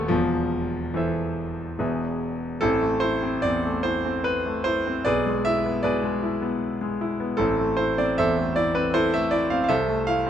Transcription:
Already playing: D#1 D#2 A3 B3 A4 C5 F#5
0.08 E1 E2 F3
0.94 E3 A4 C5 E5
1.79 E1 E2 G#4 B4 E5
2.61 A1 C4 E4 A4
2.82 A3
3.00 E4 C5
3.23 C4
3.42 E2 D5
3.65 A3
3.83 E4 C5
4.06 C4
4.24 B4
4.46 A3
4.64 E4 C5
4.87 C4
5.05 B1 G#4 B4 D5
5.26 G#3
5.45 E4 E5
5.65 B3
5.83 B2 G#4 B4 D5
6.03 G#3
6.23 E4
6.42 B3
6.81 G#3
7.01 E4
7.20 B3
7.37 A1 C4 E4 A4
7.59 A3
7.77 E4 C5
7.98 C4 D5
8.18 E2 A4 C5 E5
8.37 A3
8.56 E4 D5
8.75 C4 B4
8.94 E4 A4 C5
9.14 A3 E5
9.31 E4 D5
9.50 C4 F5
9.64 F5
9.69 C2 A4 C5 E5
9.88 A3
10.07 E4 F5
10.27 C4

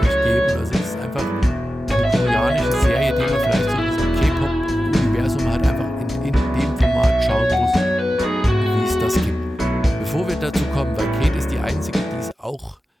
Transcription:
0.02 C#2 A2 F#3, kick, closed hi-hat
0.06 C#5
0.48 E2, closed hi-hat
0.72 F#2 A2 E3, snare, closed hi-hat
1.17 G2 A2 E3 F#3 B3 D4 E4 G#4, closed hi-hat
1.42 E1 E2 B2, kick, closed hi-hat
1.88 G#1 C#5, snare, closed hi-hat
2.05 E5
2.12 B1 E2 B2 B4, snare, closed hi-hat
2.27 G#4
2.38 C#5
2.51 E5
2.57 B1 E2 B2 F#3 G#3 B3 D4 E4, closed hi-hat
2.63 B4
2.74 G#4
2.82 C#2 E2 C#3 C#5, kick, closed hi-hat
2.97 E5
3.09 B4
3.20 G#4
3.28 A1, closed hi-hat
3.33 C#5
3.44 E5
3.52 G#1 E2 B2 B4, snare, closed hi-hat
3.67 G#4
3.78 E4
3.98 E1 E2 B2 F#3 G#3 B3 D4 E4, closed hi-hat
4.22 E1 E2 B2, kick, closed hi-hat
4.68 G#1, closed hi-hat
4.93 G#1 E2 B2, snare, closed hi-hat
5.38 E1 E2 B2, closed hi-hat
5.63 G#1 E2 C#3, kick, closed hi-hat
6.09 B1, closed hi-hat
6.33 C#2 E2 B2 F#3 G#3 B3 D4 E4, kick, snare
6.59 snare
6.79 C#2 E2 B2, kick
6.83 E5
7.03 B1 B2 F#3, kick, closed hi-hat
7.30 C#5
7.49 D#2 F#5, snare, closed hi-hat
7.73 F#2 B2 F#3, snare, closed hi-hat
7.77 C#5
7.99 B4
8.18 F#2 B2 F#3 A3 B3 C#4 D#4, closed hi-hat
8.23 G#4
8.44 G#2 B2 G#3, kick, closed hi-hat
8.48 F#4
8.89 E2, closed hi-hat
9.13 D#2 B2 F#3, snare, closed hi-hat
9.59 B1 B2 F#3 A3 B3 C#4 E4, closed hi-hat
9.83 A1 A2 E3, kick, closed hi-hat
10.29 C#2, snare, closed hi-hat
10.54 C#2 A2 E3, snare, closed hi-hat
10.99 A1 A2 E3 G3 A3 B3 C#4 E4, closed hi-hat
11.24 C#2 A2 F#3, kick, closed hi-hat
11.69 E2, closed hi-hat
11.93 F#2 A2 E3, snare, closed hi-hat

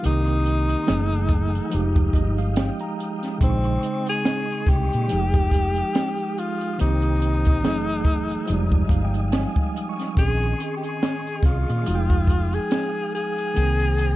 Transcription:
0.02 C2 D#3 A#3 C4 D#4 G4 A#4 G5 C6 D#6, closed hi-hat
0.26 closed hi-hat
0.46 closed hi-hat
0.69 closed hi-hat
0.86 F#1 E3 F#3 A3 G#4 F#5 G#5 E6, snare, closed hi-hat
1.12 closed hi-hat
1.29 kick, closed hi-hat
1.55 closed hi-hat
1.69 F3 G#3 D#4 F5 G5 D#6, closed hi-hat
1.74 F1 G4
1.96 kick, closed hi-hat
2.13 G1 D#5, kick, closed hi-hat
2.38 F5, closed hi-hat
2.56 G5, snare, closed hi-hat
2.79 A#5, closed hi-hat
3.00 closed hi-hat
3.23 snare, closed hi-hat
3.38 A#1 C#3 G#3 C4 D#5 C6 C#6, kick, closed hi-hat
3.43 C4 D#4
3.63 closed hi-hat
3.83 closed hi-hat
4.06 G#4, closed hi-hat
4.25 snare, closed hi-hat
4.50 closed hi-hat
4.67 C2 G4, kick, snare, closed hi-hat
4.93 A#2, closed hi-hat
5.08 F3 G#3 D#4 F5 G5 D#6, closed hi-hat
5.12 F1 G4
5.34 kick, closed hi-hat
5.51 kick, closed hi-hat
5.76 closed hi-hat
5.95 snare, closed hi-hat
6.18 closed hi-hat
6.38 F4, closed hi-hat
6.61 closed hi-hat
6.78 C2 D#3 A#3 C4 D#4 G4 C5 G5 A#5 D#6, closed hi-hat
7.02 closed hi-hat
7.22 closed hi-hat
7.45 kick, closed hi-hat
7.62 F#1 E3 F#3 A3 G#4 F#5 G#5 E6, snare, closed hi-hat
7.89 closed hi-hat
8.05 kick, closed hi-hat
8.31 closed hi-hat
8.46 F1 F3 G#3 D#4 D#5 F5 G#5 D#6, closed hi-hat
8.52 G3
8.72 kick
8.89 G1 F5, kick, closed hi-hat
9.05 G5
9.14 closed hi-hat
9.32 G#5, snare, closed hi-hat
9.55 kick, closed hi-hat
9.76 closed hi-hat
9.89 C#6
9.99 snare, closed hi-hat
10.15 A#1 D#3 C4 C#4 G#4 D#5 C6 C#6, kick, closed hi-hat
10.20 G#4
10.40 closed hi-hat
10.60 closed hi-hat
10.76 G4
10.83 G#4, closed hi-hat
11.03 snare, closed hi-hat
11.27 closed hi-hat
11.43 C2 F4, kick, snare, closed hi-hat
11.69 A#2, closed hi-hat
11.84 F3 G#3 D#4 F5 G5 D#6, closed hi-hat
11.88 F1 F#4
11.95 G5
12.10 kick, closed hi-hat
12.27 kick, closed hi-hat
12.53 G#4, closed hi-hat
12.71 snare, closed hi-hat
13.15 G#4, closed hi-hat
13.38 closed hi-hat
13.54 C2 D#3 A#3 C4 C5 G5 A#5, closed hi-hat
13.79 closed hi-hat
13.98 closed hi-hat

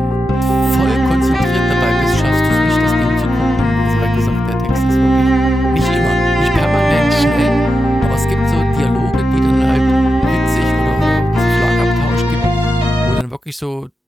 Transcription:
Already playing: A#1 C4 G4
0.11 G4
0.29 C2 C4
0.34 C4
0.49 G4
0.66 C4
0.85 G4
1.03 C4
1.21 G4
1.35 G4
1.39 A#1 C4
1.44 F4
1.58 G4
1.77 C4
1.95 G4
2.13 G#1 C4
2.18 D#4
2.32 G4
2.49 A#1 A#3
2.68 F4
2.86 A#3
3.04 F4
3.22 A#3
3.28 C4
3.41 F4
3.59 G#1 A#3
3.64 A#3
3.77 F4
3.97 A#3
4.16 F4
4.32 A#1 A#3
4.53 F4
4.69 C2 C4
4.73 C4
4.89 G4
5.08 C4
5.26 G4
5.45 C4
5.64 G4
5.79 A#1 C4
5.84 F4
5.99 G4
6.18 C4
6.36 G4
6.54 G#1 C4 D4
6.73 G4
6.90 A#1 A#3
7.11 G4
7.29 A#3
7.47 G4
7.65 A#3 C4
7.84 G4
8.01 G1 A#3
8.21 G4
8.38 A#3
8.56 G4
8.76 A#1 A#3
8.95 G4
9.14 C2 C4
9.33 G4
9.51 C4
9.69 G4
9.88 C4
10.05 G4
10.23 A#1 C4 D#4
10.42 G4
10.62 C4
10.79 G4
10.97 G#1 C4 D#4
11.17 G4
11.35 A#1 A#3 F4
11.54 A#3
11.71 A#3
11.89 A#3
12.07 A#3 A#4
12.27 A#3
12.43 G#1 F4 F5
12.63 A#3
12.81 A#3 D#5
13.01 A#3
13.17 A#1

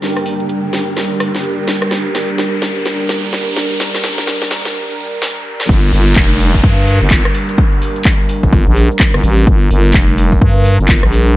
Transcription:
Already playing: G3 D4 G4 A#4 G5, riser
0.02 snare, closed hi-hat
0.17 cross-stick, open hi-hat
0.26 open hi-hat
0.40 closed hi-hat
0.49 closed hi-hat
0.73 snare, open hi-hat
0.87 closed hi-hat
0.97 snare, closed hi-hat
1.11 closed hi-hat
1.20 cross-stick, open hi-hat
1.35 snare
1.44 closed hi-hat
1.67 snare, open hi-hat
1.82 cross-stick, closed hi-hat
1.91 snare, closed hi-hat
2.05 closed hi-hat
2.15 snare, open hi-hat
2.29 closed hi-hat
2.38 snare, closed hi-hat
2.62 snare, open hi-hat
2.76 closed hi-hat
2.86 snare, closed hi-hat
3.00 closed hi-hat
3.09 snare, open hi-hat
3.33 snare, closed hi-hat
3.56 snare, open hi-hat
3.71 closed hi-hat
3.80 snare, closed hi-hat
3.94 snare, open hi-hat
4.04 snare, open hi-hat
4.18 snare, closed hi-hat
4.27 snare, closed hi-hat
4.42 snare
4.51 snare, open hi-hat
4.65 snare, closed hi-hat
5.22 snare
5.60 snare
5.69 G1 G3 D4 A#4, kick, closed hi-hat, downlifter, shaker
5.83 closed hi-hat
5.93 G1, open hi-hat, shaker
6.07 closed hi-hat, shaker
6.16 F1, kick, clap, closed hi-hat, shaker
6.40 open hi-hat, shaker
6.54 kick, closed hi-hat, shaker
6.64 G2, kick, closed hi-hat, shaker
6.78 closed hi-hat
6.87 open hi-hat, shaker
7.02 G1, shaker
7.10 kick, clap, closed hi-hat, shaker
7.25 cross-stick
7.34 open hi-hat, shaker
7.49 closed hi-hat, shaker
7.58 kick, closed hi-hat, shaker
7.72 closed hi-hat
7.82 open hi-hat, shaker
7.96 closed hi-hat, shaker
8.05 kick, clap, closed hi-hat, shaker
8.29 open hi-hat, shaker
8.43 G1, kick, closed hi-hat, shaker
8.53 kick, closed hi-hat, shaker
8.67 A#1, closed hi-hat
8.76 open hi-hat, shaker
8.91 shaker
8.99 kick, clap, closed hi-hat, shaker
9.14 G1, cross-stick
9.23 A1, open hi-hat, shaker
9.38 closed hi-hat, shaker
9.47 G1, kick, closed hi-hat, shaker
9.61 closed hi-hat
9.71 G1, open hi-hat, shaker
9.85 closed hi-hat, shaker
9.94 F1, kick, clap, closed hi-hat, shaker
10.18 open hi-hat, shaker
10.32 kick, closed hi-hat, shaker
10.42 G2, kick, closed hi-hat, shaker
10.56 closed hi-hat
10.65 open hi-hat, shaker
10.80 G1, shaker
10.88 kick, clap, closed hi-hat, shaker
11.03 A#1, cross-stick
11.12 open hi-hat, shaker
11.27 closed hi-hat, shaker

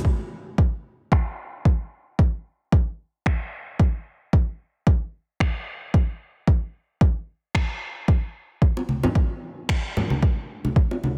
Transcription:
0.05 kick
0.58 kick
1.12 finger snap, kick
1.65 kick
2.19 kick
2.72 kick
3.26 finger snap, kick
3.80 kick
4.33 kick
4.87 kick
5.40 finger snap, kick
5.94 kick
6.47 kick
7.01 kick
7.55 finger snap, kick
8.08 kick
8.62 kick
8.77 high bongo
8.89 high conga
9.03 high bongo, low conga
9.15 kick
9.69 finger snap, kick
9.97 low conga
10.10 high conga
10.23 kick
10.65 high conga
10.76 kick
10.91 high bongo
11.04 high conga

